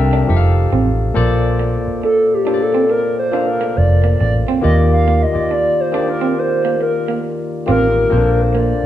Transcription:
0.00 0.22 C2 medium
0.00 0.30 C3 medium
0.00 0.30 G3 medium
0.00 0.30 D4 medium
0.00 0.29 A4 medium
0.00 0.30 A#4 medium
0.00 0.30 E5 medium
0.00 0.30 F5 medium
0.00 0.30 G5 medium
0.00 0.73 G5 loud
0.13 0.23 D4 medium
0.27 0.66 F1 medium
0.27 1.05 F3 medium
0.27 1.06 D#4 medium
0.27 1.06 G4 medium
0.27 1.06 A4 medium
0.27 0.37 E5 medium
0.37 1.10 F5 loud
0.73 1.09 A1 medium
0.73 0.90 C4 medium
1.14 1.76 A#1 loud
1.14 2.31 A#2 loud
1.14 2.31 A#3 medium
1.14 2.31 A4 medium
1.14 2.32 C5 medium
1.14 2.32 D5 loud
1.59 1.77 A#3 medium
1.88 muted fingered electric bass stroke soft
2.04 2.35 A4 medium
2.04 muted clean electric guitar stroke soft
2.34 2.64 G4 medium
2.44 3.22 A#2 medium
2.44 3.23 A#3 medium
2.44 2.64 D4 medium
2.44 3.23 A4 medium
2.44 3.24 C5 medium
2.44 2.54 C#5 medium
2.54 3.27 D5 medium
2.62 2.90 A4 medium
2.74 2.84 C4 medium
2.90 3.17 A#4 medium
2.90 muted clean electric guitar stroke soft
3.19 3.46 C5 medium
3.31 4.48 A#2 medium
3.31 4.48 A#3 medium
3.31 3.51 D4 medium
3.31 4.49 A4 medium
3.31 4.49 C5 medium
3.31 4.49 F5 medium
3.47 3.78 A#4 medium
3.61 3.71 A#3 medium
3.76 4.14 F1 medium
3.76 4.19 D5 loud
4.04 4.14 A#3 medium
4.20 4.43 A1 medium
4.20 4.34 D5 medium
4.20 muted clean electric guitar stroke soft
4.48 4.58 C4 medium
4.61 5.24 D#2 loud
4.61 5.21 D#3 medium
4.61 5.21 A#3 medium
4.61 5.21 F4 medium
4.61 5.22 G4 medium
4.61 5.22 D5 medium
4.61 4.76 D#5 loud
4.93 5.24 F5 medium
5.08 5.25 A#3 medium
5.22 5.53 D#5 medium
5.32 5.86 D#3 medium
5.32 5.86 A#3 medium
5.32 5.86 F4 medium
5.32 5.87 G4 medium
5.32 5.87 D5 medium
5.32 muted fingered electric bass stroke soft
5.51 5.82 D5 loud
5.51 muted clean electric guitar stroke soft
5.80 6.08 C5 medium
5.92 7.46 D#3 medium
5.92 7.46 A#3 medium
5.92 6.12 D4 medium
5.92 7.47 F4 medium
5.92 7.47 G4 medium
5.92 7.47 D5 medium
6.09 6.40 A#4 loud
6.21 6.32 C4 medium
6.39 6.81 C5 medium
6.65 6.75 A#3 medium
6.81 7.22 A#4 medium
6.81 muted clean electric guitar stroke soft
7.08 7.19 A#3 medium
7.66 8.05 A1 medium
7.66 8.05 D#3 medium
7.66 8.06 A#3 medium
7.66 7.86 C4 medium
7.66 8.06 F4 medium
7.66 8.06 G4 medium
7.66 8.07 F5 medium
7.71 8.43 A#4 medium
8.09 8.72 A#1 loud
8.09 8.86 A#2 medium
8.09 8.86 A#3 medium
8.09 8.19 C4 medium
8.09 8.86 A4 medium
8.09 8.86 C5 medium
8.17 8.86 D4 medium
8.42 8.59 C5 medium
8.55 8.73 A#3 medium
8.55 8.86 D5 medium

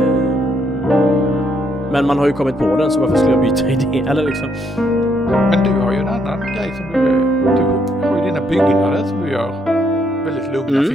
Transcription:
0.00 0.83 C2 soft
0.00 3.16 A#3 medium
0.00 3.14 C4 medium
0.00 0.85 D#4 soft
0.00 0.87 A#4 soft
0.00 0.89 C5 soft
0.00 0.91 G5 soft
0.83 3.07 C2 soft
0.83 2.58 D#4 soft
0.83 3.08 A#4 soft
0.89 2.60 D4 medium
0.89 3.09 C5 soft
0.89 3.10 G5 soft
2.60 3.14 D#4 medium
3.08 5.26 G#1 soft
3.08 5.26 F4 soft
3.08 5.27 A#4 soft
3.13 4.79 C4 medium
3.13 5.28 D#5 soft
3.13 5.29 G#5 soft
4.26 5.30 F6 soft
4.26 5.31 A#6 soft
4.31 5.33 D#7 soft
4.77 5.32 A#3 medium
5.26 7.41 C2 soft
5.26 7.41 G4 soft
5.26 7.43 C5 soft
5.31 6.94 G3 medium
5.31 7.44 D#5 soft
5.31 7.45 A#5 soft
6.41 7.45 G6 soft
6.41 7.46 C7 soft
6.47 7.48 D#7 soft
6.94 7.48 C4 medium
7.41 8.51 G2 soft
7.41 8.53 G4 soft
7.41 8.54 B4 soft
7.46 8.03 B3 medium
7.46 8.56 F5 soft
7.46 8.56 A5 soft
8.03 8.58 D4 medium
8.52 10.70 G2 soft
8.52 10.70 G4 soft
8.52 10.70 B4 soft
8.58 9.68 D4 medium
8.58 10.70 F5 soft
8.58 10.70 A5 soft
9.66 10.70 E4 medium

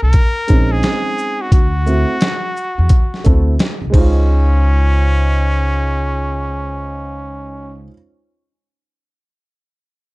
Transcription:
0.02 0.13 C2 medium
0.02 0.73 A#4 loud
0.13 kick loud
0.13 closed hi-hat medium
0.47 0.80 A#1 medium
0.47 1.47 G#3 medium
0.47 1.47 C4 medium
0.47 1.48 C#4 medium
0.47 1.48 D#4 medium
0.47 kick medium
0.47 closed hi-hat medium
0.47 shaker soft
0.72 1.43 G#4 loud
0.83 snare loud
0.83 closed hi-hat medium
1.18 shaker medium
1.41 1.53 F#4 medium
1.52 2.03 D2 loud
1.52 3.56 F#4 medium
1.52 kick loud
1.52 closed hi-hat medium
1.86 2.14 A3 medium
1.86 2.14 C4 medium
1.86 2.15 E4 medium
1.86 2.15 F#4 medium
1.86 shaker soft
2.21 snare loud
2.21 closed hi-hat medium
2.57 shaker soft
2.78 2.89 E2 medium
2.89 kick medium
2.89 closed hi-hat medium
3.14 snare soft
3.24 3.56 D2 loud
3.24 3.52 A3 medium
3.24 3.52 C4 medium
3.24 3.52 E4 medium
3.24 3.53 A4 medium
3.24 kick medium
3.24 closed hi-hat soft
3.24 shaker soft
3.59 snare loud
3.59 closed hi-hat medium
3.82 3.92 C2 medium
3.90 7.88 C#2 medium
3.90 7.84 G#3 medium
3.90 7.87 C5 medium
3.90 kick medium
3.90 crash medium
3.94 7.80 C#4 loud
3.94 7.90 D#4 medium
3.94 7.92 F4 medium

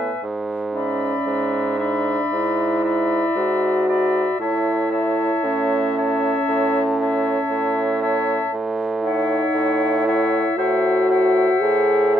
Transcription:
0.00 0.11 A2 soft
0.00 0.23 B3 soft
0.00 0.22 B4 soft
0.00 0.22 E5 soft
0.00 0.23 G#5 soft
0.23 1.14 G#2 soft
0.74 1.80 C#4 medium
0.74 1.78 D5 soft
0.74 1.78 E5 soft
0.74 1.78 B5 soft
1.27 2.20 G#2 soft
1.79 2.35 D4 soft
1.79 2.82 D5 soft
1.79 2.82 E5 soft
1.79 2.83 B5 soft
2.32 3.24 G#2 soft
2.32 3.38 E4 medium
2.84 3.86 D5 soft
2.84 3.86 E5 soft
2.84 3.87 B5 soft
3.36 4.27 G#2 soft
3.36 4.40 F#4 medium
3.89 4.39 D5 soft
3.89 4.39 E5 soft
3.89 4.39 B5 soft
4.40 5.31 A2 soft
4.40 5.46 E4 medium
4.40 4.90 C#5 soft
4.40 4.91 E5 soft
4.40 4.90 A5 soft
4.92 5.95 C#5 soft
4.92 5.95 E5 soft
4.92 5.95 A5 soft
5.43 6.37 A2 medium
5.43 8.53 C#4 medium
5.96 6.84 C#5 soft
5.96 6.83 E5 soft
5.96 6.98 A5 soft
6.49 7.38 A2 medium
7.00 8.00 C#5 soft
7.00 8.00 E5 soft
7.00 7.78 A5 soft
7.50 8.41 A2 medium
8.02 8.52 C#5 soft
8.02 8.52 E5 soft
8.02 8.52 A5 soft
8.53 9.43 A2 medium
9.04 10.08 D#4 medium
9.04 10.04 C#5 soft
9.04 10.04 E5 soft
9.04 10.04 F#5 soft
9.55 10.45 A2 medium
10.07 10.59 E4 medium
10.07 10.57 C#5 soft
10.07 10.57 E5 soft
10.07 10.56 F#5 soft
10.57 11.50 A2 medium
10.57 11.63 F#4 medium
10.57 11.09 C5 soft
10.57 11.09 E5 soft
10.57 11.08 F#5 soft
11.09 12.13 C5 soft
11.09 12.14 E5 soft
11.09 12.13 F#5 soft
11.61 12.20 A2 medium
11.61 12.20 G#4 medium
12.16 12.20 C5 soft
12.16 12.20 E5 soft
12.16 12.20 F#5 soft

